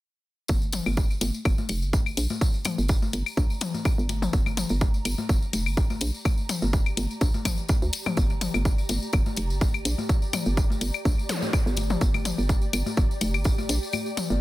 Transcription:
0.48 G1 G4, kick, tambourine, high conga
0.62 tambourine
0.72 closed hi-hat, mid tom, tambourine
0.86 G1, tambourine, high conga, claves
0.97 D5, kick, tambourine
1.11 tambourine
1.21 G1, closed hi-hat, tambourine, high conga
1.34 tambourine
1.45 G1, kick, tambourine, claves
1.58 tambourine, high conga
1.67 F1 A#5, closed hi-hat, tambourine
1.82 G1, tambourine
1.93 kick, tambourine, high conga
2.06 tambourine, claves
2.17 A#1, closed hi-hat, tambourine
2.30 tambourine, high conga
2.41 kick, tambourine
2.54 tambourine
2.65 closed hi-hat, mid tom, tambourine, high conga, claves
2.78 G1, tambourine
2.88 kick, tambourine
3.02 tambourine, high conga
3.13 G1, closed hi-hat, tambourine
3.26 tambourine, claves
3.37 A#1, kick, tambourine, high conga
3.50 tambourine
3.61 closed hi-hat, mid tom, tambourine
3.74 tambourine, high conga
3.85 kick, tambourine, claves
3.98 G1, tambourine
4.09 closed hi-hat, tambourine, high conga
4.22 mid tom, tambourine
4.33 G1, kick, tambourine
4.46 tambourine, high conga, claves
4.57 closed hi-hat, mid tom, tambourine
4.69 G1, tambourine
4.81 kick, tambourine, high conga
4.94 tambourine
5.05 G1, closed hi-hat, tambourine, claves
5.18 tambourine, high conga
5.29 G1, kick, tambourine
5.42 tambourine
5.53 F1, closed hi-hat, tambourine, high conga
5.66 G1, tambourine, claves
5.77 kick, tambourine
5.90 tambourine, high conga
6.01 A#1, closed hi-hat, tambourine
6.14 tambourine
6.25 kick, tambourine, high conga, claves
6.38 tambourine
6.49 closed hi-hat, mid tom, tambourine
6.62 G1, tambourine, high conga
6.73 kick, tambourine
6.86 tambourine, claves
6.97 G1, closed hi-hat, tambourine, high conga
7.11 tambourine
7.21 A#1, kick, tambourine
7.34 tambourine, high conga
7.45 kick, closed hi-hat, mid tom, tambourine, claves
7.58 tambourine
7.68 kick, tambourine, high conga
7.82 D2, tambourine
7.93 closed hi-hat, tambourine
8.06 mid tom, tambourine, high conga, claves
8.17 G1, kick, tambourine, high conga
8.30 tambourine
8.41 closed hi-hat, mid tom, tambourine
8.54 G1, tambourine, high conga, claves
8.65 kick, tambourine
8.78 tambourine
8.89 G1, closed hi-hat, tambourine, high conga
9.02 tambourine
9.13 G1, kick, tambourine, claves
9.26 tambourine, high conga
9.36 F1, closed hi-hat, tambourine
9.50 G1, tambourine
9.61 kick, tambourine, high conga
9.74 tambourine, claves
9.85 A#1, closed hi-hat, tambourine
9.98 tambourine, high conga
10.09 kick, tambourine
10.22 tambourine
10.33 closed hi-hat, mid tom, tambourine, high conga, claves
10.46 G1, tambourine
10.57 kick, tambourine
10.70 tambourine, high conga
10.81 G1, closed hi-hat, tambourine
10.94 tambourine, claves
11.05 A#1, kick, tambourine, high conga
11.19 tambourine
11.29 closed hi-hat, mid tom, tambourine, zap
11.42 tambourine, high conga
11.53 kick, tambourine, claves
11.66 G1, tambourine
11.76 closed hi-hat, tambourine, high conga
11.90 mid tom, tambourine
12.01 G1, kick, tambourine
12.14 tambourine, high conga, claves
12.25 closed hi-hat, mid tom, tambourine
12.38 G1, tambourine
12.49 kick, tambourine, high conga
12.62 tambourine
12.73 G1, closed hi-hat, tambourine, claves
12.86 tambourine, high conga
12.97 G1, kick, tambourine
13.11 tambourine
13.21 F1, closed hi-hat, tambourine, high conga
13.34 G1, tambourine, claves
13.44 kick, tambourine
13.58 tambourine, high conga
13.69 A#1, closed hi-hat, tambourine
13.83 tambourine
13.93 tambourine, high conga, claves
14.06 tambourine
14.17 closed hi-hat, mid tom, tambourine
14.30 G1, tambourine, high conga

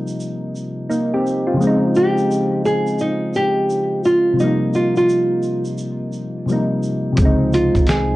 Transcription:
Already playing: C3 F3 G3 A#3 D#4
0.07 shaker
0.20 shaker
0.55 shaker
0.89 A#3 D#4, shaker
1.14 C4 G4
1.27 shaker
1.47 C4 F4
1.54 C#3 F3
1.60 G#3 C4, shaker
1.67 D#4
1.95 G4, shaker
2.18 shaker
2.31 shaker
2.65 G#4, shaker
2.87 shaker
2.99 D#4, shaker
3.34 G4, shaker
3.70 shaker
4.04 F4, shaker
4.33 C3 F3
4.39 G3 A#3 D#4, shaker
4.47 D#4
4.74 F4, shaker
4.96 F4, shaker
5.09 shaker
5.43 shaker
5.65 shaker
5.78 shaker
6.13 shaker
6.46 C3 F3 G3, shaker
6.51 A#3 D#4
6.83 shaker
7.12 C3 F3
7.17 C#2 G#3, kick, closed hi-hat, shaker
7.22 C4 D#4
7.53 F4, closed hi-hat, shaker
7.75 C2, kick, closed hi-hat, shaker
7.87 G#4, snare, closed hi-hat, shaker

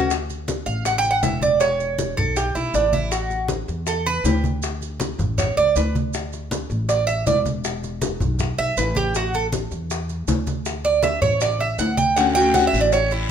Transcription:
Already playing: D2 A3 C#4 F#4
0.11 high bongo, high conga, maracas
0.30 high bongo, high conga, maracas
0.48 high bongo, high conga, maracas
0.66 A1 F5, high bongo, maracas
0.85 F#5, high bongo, high conga, maracas
0.98 G5
1.04 high bongo, high conga, maracas
1.11 F#5
1.23 E1 E5, high bongo, low bongo, high conga, maracas
1.42 D5, high conga, maracas
1.60 C#5, high bongo, high conga, maracas
1.80 high bongo, high conga, maracas
1.99 high bongo, high conga, maracas
2.17 B1 A4, high bongo, high conga, low conga, maracas
2.36 G4, high bongo, high conga, maracas
2.55 B1 E4, high bongo, high conga, maracas
2.74 A1 D4, high bongo, low bongo, high conga, maracas
2.93 E4, high conga, maracas
3.11 F#4, high bongo, high conga, maracas
3.30 high bongo, high conga, maracas
3.48 high bongo, high conga, maracas
3.68 E2, high bongo, maracas
3.87 A4, high bongo, high conga, maracas
4.06 B4, high bongo, high conga, maracas
4.24 D2 G4, high bongo, low bongo, high conga, maracas
4.44 high conga, maracas
4.62 high bongo, high conga, maracas
4.81 high bongo, high conga, maracas
5.00 high bongo, high conga, maracas
5.19 A1, high bongo, high conga, low conga, maracas
5.38 C#5, high bongo, high conga, low conga, maracas
5.57 C#2 D5, high bongo, high conga, maracas
5.76 D2 B4, high bongo, low bongo, high conga, maracas
5.95 high conga, maracas
6.14 high bongo, high conga, maracas
6.33 high bongo, high conga, maracas
6.51 high bongo, high conga, maracas
6.70 A1, high bongo, maracas
6.89 D5, high bongo, high conga, maracas
7.07 E5, high bongo, high conga, maracas
7.26 E1 D5, high bongo, low bongo, high conga, maracas
7.46 high conga, maracas
7.64 high bongo, high conga, maracas
7.84 high bongo, high conga, maracas
8.02 high bongo, high conga, maracas
8.20 B1, high bongo, high conga, low conga, maracas
8.39 high bongo, high conga, low conga, maracas
8.58 B1 E5, high bongo, high conga, maracas
8.77 A1 B4, high bongo, low bongo, high conga, maracas
8.95 G4, high conga, maracas
9.14 F#4, high bongo, high conga, maracas
9.34 A4, high bongo, high conga, maracas
9.53 high bongo, high conga, maracas
9.71 E2, high bongo, maracas
9.90 high bongo, high conga, maracas
10.09 high bongo, high conga, maracas
10.28 D2, high bongo, low bongo, high conga, maracas
10.47 high conga, maracas
10.65 high bongo, high conga, maracas
10.84 D5, high bongo, high conga, maracas
11.03 E5, high bongo, high conga, maracas
11.22 A1 C#5, high bongo, high conga, low conga, maracas
11.41 D5, high bongo, high conga, maracas
11.59 E5, high bongo, high conga, maracas
11.78 D2 F#5, high bongo, low bongo, high conga, maracas
11.97 G5, high conga, maracas
12.16 D3 A3 C#4 F#4 F#5, high bongo, high conga, long guiro, maracas
12.35 A3 C#4 F#4 G5, high conga, maracas
12.54 D3 A3 C#4 F#5, high bongo, high conga, short guiro, maracas
12.58 F#4
12.67 E5
12.73 A1, high bongo, short guiro, maracas
12.81 D5
12.92 C#5, muted nylon-string guitar stroke, high bongo, high conga, long guiro, maracas
13.11 E4, high bongo, high conga, maracas

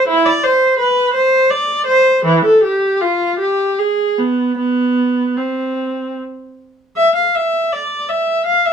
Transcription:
0.08 E4
0.26 D5
0.43 C5
0.78 B4
1.14 C5
1.50 D5
1.87 C5
2.25 E3
2.45 A4
2.64 G4
3.01 F4
3.39 G4
3.79 G#4
4.18 B3
4.58 B3
5.37 C4
6.97 E5
7.15 F5
7.35 E5
7.72 D5
8.09 E5
8.46 F5
8.66 E5

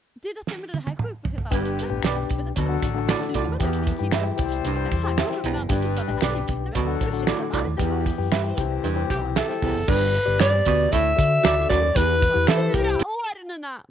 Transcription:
0.47 snare
0.74 high tom
0.87 high tom
0.99 mid tom
1.25 floor tom
1.38 floor tom
1.51 G1 G2 D3 B3 D4 G4 B4 G5, kick, closed hi-hat
1.65 closed hi-hat
1.79 closed hi-hat
1.90 A1 D4 G4 B4 G5
2.03 B1 G4 B4 D5, finger snap, snare, closed hi-hat
2.16 D4 G4 B4 G5
2.30 B1, kick, closed hi-hat
2.56 D2 B2 D3 F#3 D4 A4, kick, closed hi-hat
2.69 D4 F#4 A4 F#5
2.82 A1, kick, snare, closed hi-hat
2.94 D4 F#4 A4 F#5
3.09 A2 F#4 A4 D5, finger snap, snare, closed hi-hat
3.20 D4 F#4 A4 F#5, snare
3.34 C2 A2 F#4 A4 D5, kick, closed hi-hat
3.48 D#2
3.59 E2 E3 B3 E4 G4 B4 G5, kick, closed hi-hat
3.73 closed hi-hat
3.87 kick, closed hi-hat
3.99 G2 E4 G4 B4 G5
4.11 G4 B4 E5, finger snap, snare, closed hi-hat
4.24 E4 G4 B4 G5
4.37 C2 C3 G3 E4 G4 C5 G5, kick, closed hi-hat
4.52 closed hi-hat
4.65 C2 G2, closed hi-hat
4.76 E4 G4 C5 G5
4.91 E2, kick, closed hi-hat
5.03 E4 G4 C5 G5
5.18 G4 C5 E5, finger snap, snare, closed hi-hat
5.30 E4 G4 C5 G5, snare
5.44 B1 E2, closed hi-hat
5.56 F#1
5.69 G1 G2 G3 D4 G4 B4 G5, kick, closed hi-hat
5.82 closed hi-hat
5.97 closed hi-hat
6.08 A1 D4 G4 B4 G5
6.21 B1 G4 B4 D5, finger snap, snare, closed hi-hat
6.34 D4 G4 B4 G5
6.48 B1, kick, closed hi-hat
6.74 D2 B2 D3 F#3 D4 A4, kick, closed hi-hat
6.87 D4 F#4 A4 F#5
7.01 A1, kick, closed hi-hat
7.13 D4 F#4 A4 F#5
7.27 A2 F#4 A4 D5, finger snap, snare, closed hi-hat
7.39 D4 F#4 A4 F#5
7.53 C2 A2 F#4 A4 D5, kick, closed hi-hat
7.66 D#2
7.78 E2 E3 B3 E4 G4 B4 G5, kick, closed hi-hat
8.06 kick, closed hi-hat
8.18 F#2 E4 G4 B4 G5
8.31 G2 G4 B4 E5, finger snap, snare, closed hi-hat
8.43 E4 G4 B4 G5
8.57 C2 C3 E3 C4 E4 G4 C5 G5, kick, closed hi-hat
8.84 E2 G2, closed hi-hat
8.96 E4 G4 C5 G5
9.10 B1 G4, kick, snare, closed hi-hat
9.22 E4 G4 C5 G5
9.36 G4 A4 C5 E5, finger snap, snare, closed hi-hat
9.48 E4 G4 C5 G5, snare
9.62 C2 E2, kick, open hi-hat
9.75 F#1
9.88 G1 G2 G4 B4 D5, kick, crash
10.15 closed hi-hat
10.25 G1 G4 B4 D5
10.40 G2 G4 B4 D5, finger snap, snare, closed hi-hat
10.52 G4 B4 C5
10.59 D5
10.66 D2 B2, kick, closed hi-hat
10.90 D2 A2 D3 E5, kick, closed hi-hat
11.16 D3 F#4 A4 D5, kick, closed hi-hat
11.44 D2 F#4 A4 D5, finger snap, snare, closed hi-hat
11.56 F#4 A4 D5
11.69 D#2 F#2 F#4 A4 D5, kick, closed hi-hat
11.95 E2 E3 E4 G4 B4, kick, closed hi-hat
12.22 kick, closed hi-hat
12.34 E2 E4 G4 B4
12.47 E3 G4 A4 B4 E5, finger snap, snare, closed hi-hat
12.59 E4 G4 B4
12.72 C2 C3 E4 G4 B4, kick, closed hi-hat
12.79 C5
12.99 G1, closed hi-hat

